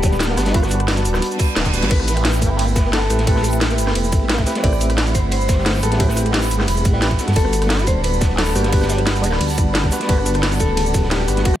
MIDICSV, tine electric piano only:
0, 0, Header, 1, 2, 480
1, 0, Start_track
1, 0, Tempo, 340909
1, 766, Time_signature, 4, 2, 24, 8
1, 16274, End_track
2, 0, Start_track
2, 0, Title_t, "Tine electric piano"
2, 0, Program_c, 0, 4
2, 0, Control_c, 0, 64, 127
2, 0, Note_on_c, 0, 55, 85
2, 0, Note_on_c, 0, 59, 76
2, 0, Note_on_c, 0, 62, 75
2, 0, Note_on_c, 0, 66, 82
2, 0, Note_on_c, 0, 71, 93
2, 0, Note_on_c, 0, 78, 77
2, 487, Note_off_c, 0, 55, 0
2, 494, Note_off_c, 0, 59, 0
2, 498, Note_off_c, 0, 62, 0
2, 503, Note_off_c, 0, 78, 0
2, 509, Note_off_c, 0, 71, 0
2, 515, Note_on_c, 0, 55, 86
2, 523, Note_on_c, 0, 59, 80
2, 525, Note_on_c, 0, 62, 80
2, 533, Note_off_c, 0, 66, 0
2, 533, Note_on_c, 0, 66, 80
2, 536, Note_on_c, 0, 71, 97
2, 729, Note_off_c, 0, 55, 0
2, 736, Note_off_c, 0, 59, 0
2, 738, Note_off_c, 0, 62, 0
2, 742, Note_off_c, 0, 66, 0
2, 743, Note_off_c, 0, 71, 0
2, 746, Note_on_c, 0, 55, 85
2, 756, Note_on_c, 0, 59, 77
2, 765, Note_on_c, 0, 62, 78
2, 777, Note_on_c, 0, 66, 77
2, 787, Note_on_c, 0, 71, 93
2, 2408, Note_off_c, 0, 55, 0
2, 2413, Note_off_c, 0, 59, 0
2, 2417, Note_off_c, 0, 62, 0
2, 2423, Note_off_c, 0, 66, 0
2, 2428, Note_off_c, 0, 71, 0
2, 2435, Note_on_c, 0, 55, 86
2, 2438, Note_on_c, 0, 59, 80
2, 2446, Note_on_c, 0, 62, 80
2, 2448, Note_on_c, 0, 66, 78
2, 2456, Note_on_c, 0, 71, 95
2, 2652, Note_off_c, 0, 55, 0
2, 2654, Note_off_c, 0, 59, 0
2, 2658, Note_off_c, 0, 62, 0
2, 2659, Note_off_c, 0, 66, 0
2, 2663, Note_off_c, 0, 71, 0
2, 2663, Note_on_c, 0, 57, 83
2, 2674, Note_on_c, 0, 60, 75
2, 2694, Note_on_c, 0, 67, 76
2, 2700, Control_c, 0, 64, 0
2, 2989, Control_c, 0, 64, 127
2, 4326, Note_off_c, 0, 57, 0
2, 4332, Note_off_c, 0, 60, 0
2, 4342, Note_off_c, 0, 67, 0
2, 4358, Note_on_c, 0, 57, 87
2, 4362, Note_on_c, 0, 60, 80
2, 4369, Note_on_c, 0, 64, 80
2, 4374, Note_on_c, 0, 67, 80
2, 4380, Note_on_c, 0, 71, 95
2, 4574, Note_off_c, 0, 57, 0
2, 4576, Note_off_c, 0, 60, 0
2, 4580, Note_off_c, 0, 64, 0
2, 4582, Note_off_c, 0, 67, 0
2, 4585, Note_off_c, 0, 71, 0
2, 4592, Note_on_c, 0, 57, 83
2, 4603, Note_on_c, 0, 60, 79
2, 4612, Note_on_c, 0, 64, 80
2, 4624, Note_on_c, 0, 67, 80
2, 4633, Note_on_c, 0, 71, 95
2, 6251, Note_off_c, 0, 57, 0
2, 6256, Note_off_c, 0, 60, 0
2, 6261, Note_off_c, 0, 64, 0
2, 6267, Note_off_c, 0, 67, 0
2, 6271, Note_off_c, 0, 71, 0
2, 6282, Note_on_c, 0, 57, 88
2, 6287, Note_on_c, 0, 60, 81
2, 6292, Note_on_c, 0, 64, 80
2, 6297, Note_on_c, 0, 67, 80
2, 6301, Note_on_c, 0, 71, 97
2, 6496, Note_off_c, 0, 57, 0
2, 6498, Note_off_c, 0, 60, 0
2, 6501, Note_off_c, 0, 64, 0
2, 6503, Note_off_c, 0, 67, 0
2, 6505, Note_off_c, 0, 71, 0
2, 6513, Note_on_c, 0, 57, 88
2, 6524, Note_on_c, 0, 60, 79
2, 6535, Note_on_c, 0, 64, 80
2, 6543, Note_on_c, 0, 67, 77
2, 6553, Note_on_c, 0, 72, 93
2, 8172, Note_off_c, 0, 57, 0
2, 8177, Note_off_c, 0, 60, 0
2, 8182, Note_off_c, 0, 64, 0
2, 8187, Note_off_c, 0, 67, 0
2, 8191, Note_off_c, 0, 72, 0
2, 8199, Note_on_c, 0, 57, 87
2, 8203, Note_on_c, 0, 60, 80
2, 8209, Note_on_c, 0, 64, 79
2, 8212, Note_on_c, 0, 67, 79
2, 8219, Note_on_c, 0, 71, 98
2, 8411, Note_off_c, 0, 57, 0
2, 8416, Note_off_c, 0, 60, 0
2, 8419, Note_off_c, 0, 64, 0
2, 8421, Note_off_c, 0, 67, 0
2, 8424, Note_off_c, 0, 71, 0
2, 8427, Note_on_c, 0, 57, 85
2, 8436, Note_on_c, 0, 60, 78
2, 8448, Note_on_c, 0, 64, 78
2, 8459, Note_on_c, 0, 67, 79
2, 8468, Note_on_c, 0, 71, 92
2, 9736, Note_off_c, 0, 57, 0
2, 9740, Note_off_c, 0, 60, 0
2, 9746, Note_off_c, 0, 64, 0
2, 9752, Note_off_c, 0, 67, 0
2, 9756, Note_off_c, 0, 71, 0
2, 9759, Note_on_c, 0, 57, 93
2, 9764, Note_on_c, 0, 60, 88
2, 9770, Note_on_c, 0, 64, 88
2, 9775, Note_on_c, 0, 67, 87
2, 9779, Note_on_c, 0, 71, 105
2, 9823, Note_off_c, 0, 57, 0
2, 9826, Note_off_c, 0, 60, 0
2, 9828, Note_off_c, 0, 64, 0
2, 9831, Note_off_c, 0, 67, 0
2, 9833, Note_off_c, 0, 71, 0
2, 10115, Note_on_c, 0, 55, 87
2, 10120, Note_on_c, 0, 59, 78
2, 10126, Note_on_c, 0, 62, 81
2, 10131, Note_on_c, 0, 66, 80
2, 10138, Note_on_c, 0, 69, 97
2, 10140, Control_c, 0, 64, 0
2, 10332, Note_off_c, 0, 55, 0
2, 10335, Note_off_c, 0, 59, 0
2, 10338, Note_off_c, 0, 62, 0
2, 10340, Note_off_c, 0, 66, 0
2, 10344, Note_off_c, 0, 69, 0
2, 10347, Note_on_c, 0, 55, 83
2, 10350, Control_c, 0, 64, 127
2, 10356, Note_on_c, 0, 59, 79
2, 10367, Note_on_c, 0, 62, 77
2, 10376, Note_on_c, 0, 66, 75
2, 10389, Note_on_c, 0, 71, 95
2, 12008, Note_off_c, 0, 55, 0
2, 12013, Note_off_c, 0, 59, 0
2, 12018, Note_off_c, 0, 62, 0
2, 12023, Note_off_c, 0, 66, 0
2, 12029, Note_off_c, 0, 71, 0
2, 12033, Note_on_c, 0, 55, 87
2, 12041, Note_on_c, 0, 59, 82
2, 12045, Note_on_c, 0, 62, 79
2, 12051, Note_on_c, 0, 66, 80
2, 12056, Note_on_c, 0, 71, 95
2, 12244, Note_off_c, 0, 55, 0
2, 12255, Note_off_c, 0, 59, 0
2, 12257, Note_off_c, 0, 62, 0
2, 12260, Note_off_c, 0, 66, 0
2, 12261, Note_on_c, 0, 55, 87
2, 12263, Note_off_c, 0, 71, 0
2, 12273, Note_on_c, 0, 59, 76
2, 12281, Note_on_c, 0, 62, 79
2, 12292, Note_on_c, 0, 78, 78
2, 12304, Note_on_c, 0, 71, 94
2, 13926, Note_off_c, 0, 55, 0
2, 13931, Note_off_c, 0, 59, 0
2, 13936, Note_off_c, 0, 62, 0
2, 13941, Note_off_c, 0, 78, 0
2, 13947, Note_off_c, 0, 71, 0
2, 13960, Note_on_c, 0, 55, 88
2, 13964, Note_on_c, 0, 59, 82
2, 13969, Note_on_c, 0, 62, 80
2, 13976, Note_on_c, 0, 66, 81
2, 13980, Note_on_c, 0, 71, 99
2, 14175, Note_off_c, 0, 55, 0
2, 14177, Note_off_c, 0, 59, 0
2, 14180, Note_off_c, 0, 62, 0
2, 14183, Note_off_c, 0, 66, 0
2, 14185, Note_off_c, 0, 71, 0
2, 14191, Note_on_c, 0, 55, 86
2, 14198, Note_on_c, 0, 59, 78
2, 14209, Note_on_c, 0, 62, 78
2, 14218, Note_on_c, 0, 66, 77
2, 14229, Note_on_c, 0, 71, 96
2, 15850, Note_off_c, 0, 55, 0
2, 15854, Note_off_c, 0, 59, 0
2, 15859, Note_off_c, 0, 62, 0
2, 15864, Note_off_c, 0, 66, 0
2, 15869, Note_off_c, 0, 71, 0
2, 15880, Note_on_c, 0, 55, 89
2, 15887, Note_on_c, 0, 59, 79
2, 15891, Note_on_c, 0, 62, 79
2, 15897, Note_on_c, 0, 66, 79
2, 15902, Note_on_c, 0, 71, 99
2, 16095, Note_off_c, 0, 55, 0
2, 16099, Note_off_c, 0, 59, 0
2, 16100, Note_off_c, 0, 62, 0
2, 16103, Note_off_c, 0, 66, 0
2, 16106, Note_off_c, 0, 71, 0
2, 16109, Note_on_c, 0, 55, 88
2, 16120, Note_on_c, 0, 59, 78
2, 16130, Note_on_c, 0, 62, 79
2, 16140, Note_on_c, 0, 66, 76
2, 16151, Note_on_c, 0, 71, 93
2, 16274, Note_off_c, 0, 55, 0
2, 16274, Note_off_c, 0, 59, 0
2, 16274, Note_off_c, 0, 62, 0
2, 16274, Note_off_c, 0, 66, 0
2, 16274, Note_off_c, 0, 71, 0
2, 16274, End_track
0, 0, End_of_file